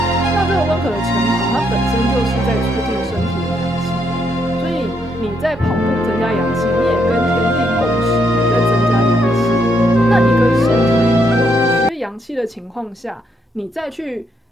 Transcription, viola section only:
Already playing: C4 F4
0.93 C#4 F4
1.64 C4 F4
2.36 C4 E4
3.18 C4 F4
5.59 F3
5.76 A3
5.97 C4
6.15 D#4
6.34 C4
6.52 A3
6.71 F3
6.91 A3
7.11 C4
7.30 D#4
7.49 C4
7.69 A3
7.85 C#3
8.02 F3
8.18 A#3
8.37 C#4
8.55 A#3
8.73 F3
8.91 C#3
9.08 F3
9.27 A#3
9.45 C#4
9.62 A#3
9.80 F3
9.98 E3
10.15 G3
10.33 A#3
10.51 C4
10.67 E3 A#3
10.84 G3
11.01 E3
11.16 G3
11.34 A#3
11.49 C4
11.67 A#3
11.85 G3

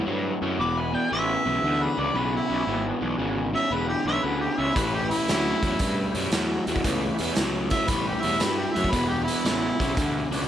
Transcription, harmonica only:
0.60 D6
0.79 B5
0.94 G5
1.13 E5
1.82 B4
1.99 D5
2.16 B4
2.36 E4
3.55 E5
3.73 B4
3.89 G4
4.07 E5
4.23 B4
4.40 G4
4.59 E5
4.75 B4
4.94 G4
5.10 E4
7.71 E5
7.89 B4
8.07 G4
8.22 E5
8.41 B4
8.57 G4
8.73 E5
8.90 B4
9.09 G4
9.24 E4

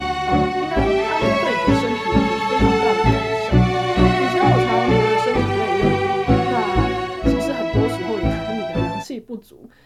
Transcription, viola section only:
0.31 F#3 D4
0.76 G3 C#4
1.22 G3 C#4
1.67 G3 C#4
2.15 G3 C#4
2.61 G3 C#4
3.07 G3 C#4
3.52 F#3 D4
3.97 F#3 D4
4.43 F#3 D4
4.89 F#3 D4
5.36 E3 B3
5.82 E3 B3
6.29 E3 C#4
6.77 E3 C#4
7.25 E3 C#4
7.76 E3 C#4
8.25 E3 C#4
8.75 E3 C#4

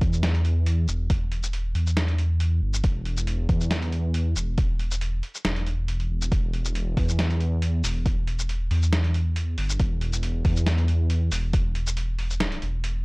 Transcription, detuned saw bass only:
0.01 E2
0.88 E1
1.75 E2
2.62 G1
2.84 E1
3.49 E2
4.36 E1
5.45 E1
6.10 E1
6.32 E1
6.97 E2
7.84 E1
8.71 E2
9.58 G1
9.80 E1
10.45 E2
11.32 E1
12.19 E1
12.62 E1

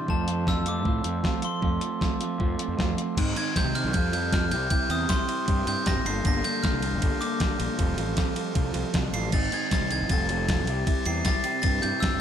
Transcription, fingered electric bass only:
0.09 F2
0.85 A2
1.05 F2
1.63 F2
2.40 F2
2.68 F2
2.79 F2
3.17 G#2
3.65 C3
3.84 C2
3.94 F2
4.51 C2
4.89 E2
5.48 G2
5.67 G2
5.87 G2
5.96 G#1
6.05 G1
6.25 G1
6.73 C2
6.93 G1
7.60 A#1
7.79 F1
7.98 A1
8.56 C2
8.75 C2
8.94 C2
9.13 A1
9.33 G#1
9.81 C2
10.00 G#1
10.10 F1
10.67 C2
11.06 E2
11.64 G2
11.84 G2
12.02 G2
12.13 G2

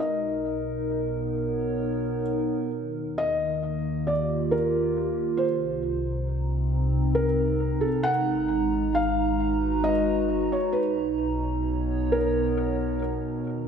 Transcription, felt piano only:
0.00 D#5
3.18 D#5
4.07 D5
4.51 A#4
5.37 C5
7.15 A#4
7.81 A4
8.03 F#5
8.95 F5
9.84 D#5
10.52 C#5
10.72 B4
12.12 A#4

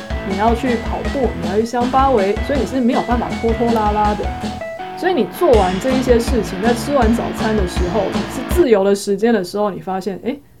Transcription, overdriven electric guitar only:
0.10 A2 E3 A3
0.29 E2 B2
0.46 C#3 G#3 C#4
0.66 E2 B2 E3
0.85 A2 E3 A3
1.23 E2 B2 E3
1.43 E2 B2
1.62 muted overdriven electric guitar stroke
1.81 A2 E3 A3
1.99 G#2 D#3 G#3
2.19 muted overdriven electric guitar stroke
2.38 E2 B2 E3
2.54 E2 B2 E3
2.74 muted overdriven electric guitar stroke
3.10 A2 E3 A3
3.30 E2 B2
3.49 C#3 G#3 C#4
3.67 E2 B2 E3
3.86 A2 E3 A3
4.22 E2 B2 E3
4.41 E2 B2
4.61 muted overdriven electric guitar stroke
4.79 F#2 C#3 F#3
5.34 A2 E3 A3
5.51 A2 E3 A3 C#4 E4
5.71 A3 C#4 E4
5.88 E3 A3 C#4 E4
6.44 A3 C#4 E4
6.64 A2 E3 A3 C#4 E4
6.83 A3 C#4 E4
7.02 A2 E3 A3 C#4 E4
7.20 A3 C#4 E4
7.37 E3 A3 C#4 E4
7.94 A3 C#4 E4
8.13 A2 E3 A3 C#4 E4
8.32 A3 C#4 E4
8.49 B2 D#3 F#3 B3 D#4

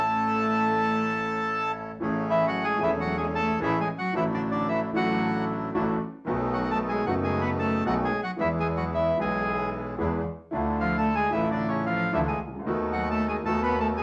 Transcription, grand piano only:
Already playing: A1 A2 E3 A3 C#4 A4
2.00 A1 A2 E3 A3 C#4 G#4
2.78 E1 E2 E3 A3 C#4
2.82 G#4
3.60 A1 A2 E3 A3 C#4 G#4
4.12 A1 A2 E3 A3 D4
4.17 F#4
4.93 A1 A2 E3 A3 D4 F#4
5.75 A1 A2 E3 A3 D4 F#4
6.25 B1 B2 D#3 A3 B3
6.29 F#4
7.05 F#1 F#2 D#3 A3 B3 F#4
7.86 B1 B2 D#3 A3 B3 F#4
8.36 E2 E3 G#3 B3
8.40 G#4
9.17 B1 B2 E3 G#3 B3 G#4
9.98 E2 E3 G#3 B3 G#4
10.51 D2 D3 A3 D4 E4 F4
11.30 A1 A2 A3 D4 E4
11.34 F4
12.12 D2 D3 E3 A3 D4 F4
12.47 C2
12.54 C#2
12.59 D2
12.65 D#2 D#3 A3 B3 F#4
13.44 D#2 D#3 A3 B3
13.48 F#4

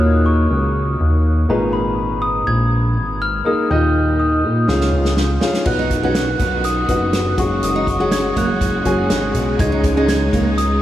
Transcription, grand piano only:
Already playing: A#2 A#3 D#4 F#4 C#5
1.49 G#2 A#2 D#3 D#4 G#4 B4
3.45 A#3 D#4 G#4 A#4
3.70 A#2 A#3 D#4 G4 D#5
4.68 G#2 C#4 F4 G#4 F5
5.40 C#4 F4 G#4 F5
5.65 D#4 F#4 B4 F#5
6.03 D#4 F#4 B4 F#5
6.88 D#4 F#4 B4 F#5
7.38 C#3 C#4 F#4 G#4 F#5
7.99 C#4 F#4 G#4 F#5
8.84 C#4 F#4 G#4 G#5
9.59 G#2 C#4 D#4 G#4 D#5
9.96 C#4 D#4 G#4 D#5

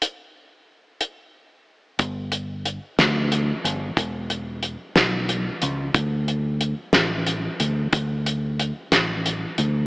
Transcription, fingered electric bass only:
1.99 G1
2.99 D2
3.64 G1
3.97 E1
4.97 B1
5.63 C#2
5.95 D2
6.95 A1
7.60 D2
7.93 D2
8.92 A1
9.58 D2

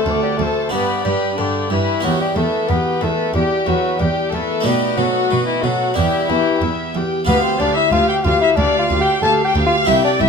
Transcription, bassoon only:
Already playing: A3
0.22 G3
0.37 A3
0.71 B3
1.04 G3
1.37 D3
1.71 E3
2.04 F#3
2.21 G3
2.37 A3
2.70 B3
3.03 A3
3.35 G3
3.68 F#3
4.00 G3
4.33 A3
4.65 G3
4.97 F#3
5.46 E3
5.63 F#3
5.96 G3
6.29 E3
7.27 B3
7.43 C4
7.60 D4
7.76 E4
7.92 F4
8.09 G4
8.24 F4
8.41 E4
8.56 D4
8.78 F4
9.01 G4
9.22 A4
9.44 G4
9.66 F4
9.87 E4
10.04 D4
10.21 E4

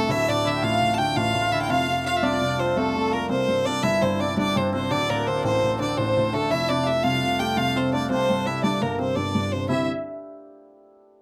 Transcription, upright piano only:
0.09 D1 D2
0.28 A2
0.45 D3
0.63 A1 A2
0.81 A2
0.99 D3
1.16 A1 A2
1.34 A2
1.52 D3
1.69 F1 F2
1.88 C3
2.05 F3
2.22 C2 C3
2.41 C3
2.58 F3
2.77 C2 C3
2.96 C3
3.13 F3
3.29 C2
3.48 G2
3.66 C3
3.83 G1 G2
4.02 G2
4.20 C3
4.37 G1 G2
4.56 G2
4.73 C3
4.91 D1 D2
5.10 A2
5.27 D3
5.44 A1 A2
5.63 A2
5.80 D3
5.97 A1 A2
6.17 A2
6.33 D3
6.50 F1 F2
6.70 C3
6.86 A3
7.04 C2 C3
7.22 C3
7.39 A3
7.57 C2 C3
7.76 C3
7.93 A3
8.10 C2
8.30 G2
8.46 C3
8.64 G1 G2
8.82 G2
8.99 C3
9.16 G1 G2
9.35 G2
9.53 C3
9.69 C2 G2 D3 C4 E4 G4

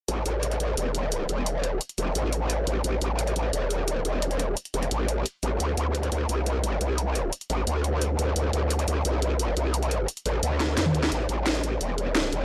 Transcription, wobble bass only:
0.08 A1
0.26 A1
0.60 A1
0.77 E1
1.29 E1
1.98 E1
2.15 A1
2.67 A1
2.84 A1
3.01 A1
3.36 A1
3.53 E1
4.05 E1
4.74 E1
4.91 A1
5.43 A1
5.60 D2
5.77 D2
6.12 D2
6.29 C2
6.81 C2
7.50 A1
7.67 D2
8.19 D2
8.36 D2
8.53 D2
8.88 D2
9.05 C2
9.57 C2
10.26 A1
10.43 D2
10.77 F2
10.95 D2
11.12 A1
11.29 A1
11.64 A1
11.81 E1
12.33 E1

